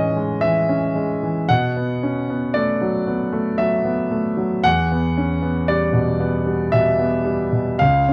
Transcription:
Already playing: A2 E3 G#3 C#4 D#4 C#5 D#5
0.16 G#3
0.41 E3 E5
0.69 C#4
0.95 G#3
1.23 E3
1.49 B2 F#5
1.76 B3
2.03 C#4
2.30 B3
2.54 A3 D5
2.81 F#3
3.07 B3
3.32 A3
3.58 F#3 E5
3.84 B3
4.11 A3
4.37 F#3
4.64 E2 F#5
4.92 B3
5.17 C#4
5.42 B3
5.68 G3 D5
5.93 B2
6.20 B3
6.46 G3
6.72 B2 E5
6.99 B3
7.25 G3
7.52 B2
7.79 C#2 F5
8.09 C#4

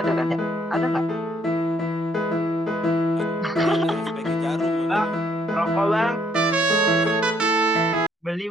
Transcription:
0.03 E3 E4 E5
0.38 G#3 G#4 B4
0.73 E3 E4 E5
1.08 A3 G#4 A4
1.44 E3 E4 E5
1.79 E3 E4 E5
2.14 G#3 G#4 B4
2.31 E3 E4 E5
2.66 G#3 G#4 B4
2.83 E3 E4 E5
3.19 G#3 G#4 B4
3.55 E3 E4 E5
3.91 A3 G#4 A4
4.24 E3 E4 E5
4.60 E3 E4 E5
4.95 G#3 G#4 B4
5.13 E3 E4 E5
5.48 G#3 G#4 B4
5.66 E3 E4 E5
5.99 G#3 G#4 B4
6.34 E3 E4 D5 E5
6.52 C#5
6.70 G#3 G#4 A4
6.87 E3 E4 E5
7.05 A3 G#4 A4 C#5
7.22 B4
7.40 A3 E4 A4
7.75 E3 E4 E5
7.93 E3 E4 G#4 E5

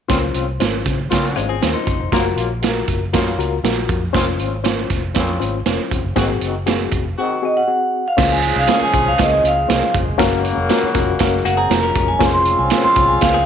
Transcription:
0.08 C#2 C#3 C4 C#4 F4 C5, kick, snare, closed hi-hat
0.34 C2 C#3 C4 F4, closed hi-hat
0.60 G#1 C#4 F4 C5, snare, closed hi-hat
0.86 C#3, kick, snare, closed hi-hat
1.11 C#3 C4 C#4 F4 C5, kick, snare, closed hi-hat
1.36 G#1 G#3 C#4 F4 C5, closed hi-hat
1.49 C4 G#4
1.62 D#2 C#4 F4 C5, snare, closed hi-hat
1.74 D#4 C5
1.87 F#1, kick, closed hi-hat
1.99 F1
2.12 F#1 C#3 A#3 F4 F#4 A#4, kick, snare, closed hi-hat
2.36 A#1 C#3 A#3 F4, closed hi-hat
2.63 F4 F#4 A4, snare, closed hi-hat
2.69 A#4
2.88 F#1, kick, closed hi-hat
3.13 F#2 C#3 A#3 F4 F#4 A#4, kick, snare, closed hi-hat
3.38 C#2 F4 F#4 A#4, closed hi-hat
3.63 A#1 F4 F#4 A#4, snare, closed hi-hat
3.89 F2, kick, closed hi-hat
4.13 F1 C#3 C4 C#4 E4 F4 C5, kick, snare, closed hi-hat
4.20 F4
4.39 G#1 C#3 C4 F4, closed hi-hat
4.63 C#4 F4 C5, snare, closed hi-hat
4.90 F1, kick, snare, closed hi-hat
5.14 F2 C#3 C4 C#4 F4 C5, kick, snare, closed hi-hat
5.40 G#1 C#4 F4 C5, closed hi-hat
5.66 F1 C#4 F4 C5, snare, closed hi-hat
5.91 F1, kick, closed hi-hat
6.04 F#1
6.16 G#1 D#3 C4 F#4 G#4, kick, snare, closed hi-hat
6.41 F#1 D#3 C4 F#4, closed hi-hat
6.66 C4 F#4 G#4, snare, closed hi-hat
6.91 F1, kick, closed hi-hat
7.18 D#3 C4 F#4 G#4
7.42 C4 F#4 G#4 D#5
7.57 F#5
7.67 C4 F#4 G#4
8.08 F5
8.17 C#2 C#3 F3 G#3 C#4 E4 G#4 C5, kick, snare, crash
8.24 F4
8.32 G#5
8.42 closed hi-hat
8.56 C2 F5
8.67 C#4 F4 G#4 C5, snare, closed hi-hat
8.81 G#5, muted fingered electric bass stroke
8.93 C2 C#4 F4 G#4 C5, kick, closed hi-hat
9.08 F5
9.18 C#2 C#4 E4 G#4 C5 D#5, kick, snare, closed hi-hat
9.25 F4
9.44 C#2 F5, closed hi-hat
9.68 C2 C#4 F4 G#4 C5, snare, closed hi-hat
9.95 F#1, kick, closed hi-hat
10.07 F1
10.17 F#1 C#3 F#3 A#3 C#4 F#4 A#4 F5, kick, snare, closed hi-hat
10.45 closed hi-hat
10.57 F1
10.69 C#4 F4 F#4 A#4, snare, closed hi-hat
10.83 muted fingered electric bass stroke
10.94 F1 C#4 F4 F#4 A#4, kick, snare, closed hi-hat
11.19 F#1 C#4 F#4 A#4 F5, kick, snare, closed hi-hat
11.45 F#1 A#3 F#4 F#5, closed hi-hat
11.57 C4 G#4 A#5
11.70 F1 C#4 F4 F#4 A#4, snare, closed hi-hat
11.83 C#4 A#4
11.96 F1, kick, closed hi-hat
12.08 G#5
12.19 F1 C#3 C4 C#4 F4 G#4 A#4 C5, kick, snare, closed hi-hat
12.26 C5
12.34 C6
12.45 closed hi-hat
12.59 C2 G#5
12.70 C#4 F4 G#4 C5, snare, closed hi-hat
12.84 C6, muted fingered electric bass stroke
12.96 C2 C#4 F4 G#4 C5, kick, closed hi-hat
13.08 G#5
13.21 C#2 C#4 F4 G#4 C5 F5, kick, snare, closed hi-hat
13.34 C4 G#4

